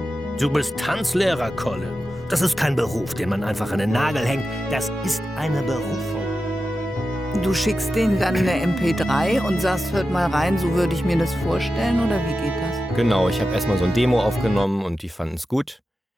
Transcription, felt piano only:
Already playing: D#2 D#3 E3 G#3 G#4
0.23 G#3
0.49 G#4
0.75 E2
1.01 B2
1.27 C#3
1.54 B2
1.80 G#3
2.07 G#4
2.34 E2
2.61 B2
2.87 C#3
3.13 B2
3.39 G#3
3.66 G#4
3.91 A2
4.30 E3
4.68 C#4
5.06 A4
5.43 G#2
5.83 G#3
6.21 F#4
6.58 B4
6.96 B1
7.34 F#2
7.70 F#4
8.07 B4
8.46 C#2
8.82 G#2
9.19 E4
9.56 G#4
9.93 C#2
10.32 G#2
10.68 E4
11.05 A4
11.42 C#2
11.79 G#2
12.16 E4
12.53 A4
12.90 B1
13.27 F#2
13.64 D#4
14.00 B4
14.36 B1

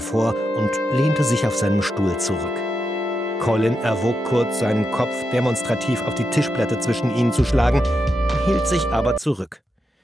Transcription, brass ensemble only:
0.06 G3 D4 A#4 C5
1.89 F4 A4 E5
3.72 C4 E5
5.55 F3 D4 C5
7.39 G3 C4 A#4 D5

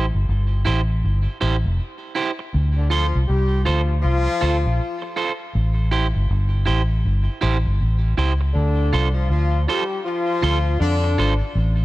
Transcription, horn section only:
2.77 D3 D4
2.89 F3 F4
3.28 G3 G4
3.65 F3 F4
4.02 F3 F4
8.54 D3 D4
9.14 F3 F4
9.29 F3 F4
9.67 G3 G4
10.05 F3 F4
10.79 D3 D4

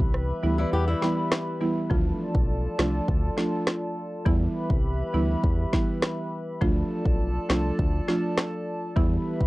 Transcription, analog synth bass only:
0.00 C2
0.44 D2
0.73 E2
1.91 D2
2.35 B1
2.79 C2
3.08 D2
4.26 E2
4.70 C2
5.14 D2
5.44 E2
6.61 D2
7.05 B1
7.50 C2
7.79 D2
8.97 E2
9.41 C2

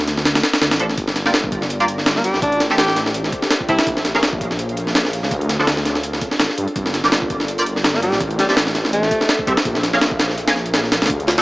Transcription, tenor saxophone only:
2.16 A#3
2.24 G3
2.42 D4
2.79 G4
3.69 E4
7.95 A#3
8.03 G3
8.39 G3
8.49 G3
8.93 A3

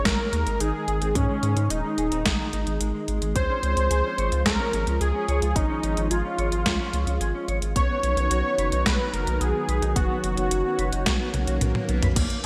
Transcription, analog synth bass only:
0.05 G#1
0.33 D#2
0.47 G#1
0.60 G#1
0.88 G#1
1.01 G#1
1.15 G#2
1.43 G#2
1.56 G#2
1.70 D#1
1.98 D#1
2.12 D#1
2.25 G#1
2.53 G#1
2.67 G#1
2.81 G#1
3.08 G#1
3.22 G#1
3.36 C#2
3.63 C#2
3.77 C#2
3.91 C#2
4.18 G#1
4.32 C#2
4.46 C#2
4.73 G#1
4.87 C#2
5.01 C#2
5.28 C#2
5.42 C#2
5.56 G#1
5.83 G#1
5.97 G#1
6.11 G#1
6.38 G#1
6.52 G#1
6.66 C#2
6.93 C#2
7.07 C#2
7.21 G#1
7.48 G#1
7.62 G#1
7.76 B1
8.03 B1
8.17 B1
8.31 B1
8.58 F#1
8.72 B1
8.86 B1
9.13 F#1
9.27 B1
9.41 B1
9.68 B1
9.82 B1
9.96 F#1
10.24 F#1
10.37 F#1
10.51 F#1
10.79 F#1
10.92 F#1
11.06 B1
11.34 B1
11.48 B1
11.61 B1
11.89 B1
12.03 B1
12.16 A#1

